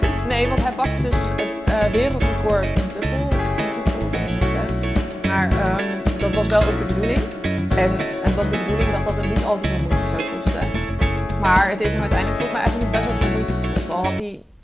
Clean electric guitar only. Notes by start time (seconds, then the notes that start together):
0.04 E4 A4 C#5
0.18 muted clean electric guitar stroke
0.31 muted clean electric guitar stroke
0.45 E4 A4 C#5
0.58 muted clean electric guitar stroke
0.73 muted clean electric guitar stroke
0.84 E4 A4 D#5
0.99 muted clean electric guitar stroke
1.27 muted clean electric guitar stroke
1.39 E4 A4 C#5
1.54 muted clean electric guitar stroke
1.67 muted clean electric guitar stroke
1.81 E4 A4 C#5
1.94 E4 A4 C#5
2.08 muted clean electric guitar stroke
2.20 E4 A4 C#5
2.36 muted clean electric guitar stroke
2.49 muted clean electric guitar stroke
2.63 E4 A4 D#5
2.76 muted clean electric guitar stroke
2.90 muted clean electric guitar stroke
3.02 E4 A4 D#5
3.17 muted clean electric guitar stroke
3.45 muted clean electric guitar stroke
3.58 E4 A4 D#5
3.72 muted clean electric guitar stroke
3.86 muted clean electric guitar stroke
4.01 muted clean electric guitar stroke
4.13 E4 A4 D#5
4.28 E4 A4 C#5
4.42 E4 A4 C#5
4.56 muted clean electric guitar stroke
4.69 muted clean electric guitar stroke
4.83 E4 A4 C#5
4.96 muted clean electric guitar stroke
5.11 muted clean electric guitar stroke
5.24 E4 A4 D#5
5.39 muted clean electric guitar stroke
5.66 muted clean electric guitar stroke
5.79 E4 A4 C#5
5.94 muted clean electric guitar stroke
6.06 muted clean electric guitar stroke
6.20 E4 A4 C#5
6.33 E4 A4 C#5
6.48 muted clean electric guitar stroke
6.61 E4 A4 C#5
6.76 muted clean electric guitar stroke
6.89 muted clean electric guitar stroke
7.03 E4 A4 D#5
7.17 muted clean electric guitar stroke
7.32 muted clean electric guitar stroke
7.44 E4 A4 D#5
7.59 muted clean electric guitar stroke
7.87 muted clean electric guitar stroke
8.00 E4 A4 D#5
8.13 muted clean electric guitar stroke
8.27 muted clean electric guitar stroke
8.41 muted clean electric guitar stroke
8.53 E4 A4 D#5
8.68 E4 A4 C#5
8.81 E4 A4 C#5
8.96 muted clean electric guitar stroke
9.09 muted clean electric guitar stroke
9.23 E4 A4 C#5
9.36 muted clean electric guitar stroke
9.51 muted clean electric guitar stroke
9.64 E4 A4 D#5
9.79 muted clean electric guitar stroke
10.06 muted clean electric guitar stroke
10.19 E4 A4 C#5
10.34 muted clean electric guitar stroke
10.47 muted clean electric guitar stroke
10.62 E4 A4 C#5
10.75 E4 A4 C#5
10.90 muted clean electric guitar stroke
11.02 E4 A4 C#5
11.16 muted clean electric guitar stroke
11.30 muted clean electric guitar stroke
11.45 E4 A4 D#5
11.58 muted clean electric guitar stroke
11.72 muted clean electric guitar stroke
11.84 E4 A4 D#5
11.99 muted clean electric guitar stroke
12.27 muted clean electric guitar stroke
12.40 E4 A4 D#5
12.55 muted clean electric guitar stroke
12.68 muted clean electric guitar stroke
12.82 muted clean electric guitar stroke
12.94 E4 A4 D#5
13.09 E4 A4 C#5
13.21 E4 A4 C#5
13.36 muted clean electric guitar stroke
13.49 muted clean electric guitar stroke
13.64 E4 A4 C#5
13.77 muted clean electric guitar stroke
13.91 muted clean electric guitar stroke
14.05 E4 A4 D#5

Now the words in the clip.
Hè? Nee, want hij pakte dus het eh, wereldrecord quintuple. Quintuple, ik weet niet hoe je het zegt. Maar ehm, dat was wel ook de bedoeling. En het was de bedoeling dat dat hem niet al te veel moeite zou kosten. Maar het heeft hem uiteindelijk volgens mij eigenlijk nog best wel veel moeite gekost. Al had hij,